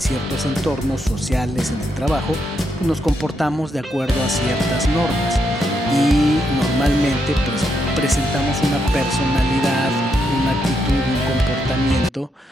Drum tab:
CC |----------------|--------x-------|x---------------|------x---------|
HH |x-x-x-x-x-x-x-x-|x-x-x-x---------|----o---o---o---|o---o-------o---|
SD |----o-------o---|----o-----------|----o-------o---|----o-------o---|
T1 |----------------|----------------|----------------|----------------|
T2 |----------------|----------------|----------------|----------------|
BD |o-------o-o-----|o-------o-------|o-----o---o-----|o-----o---o-----|

CC |x-----x---------|----------------|
HH |----o-------o---|o---o---o-------|
SD |----o-------o---|----o----------o|
T1 |----------------|------------o---|
T2 |----------------|--------------o-|
BD |o-----o---o-----|o-----o---o-----|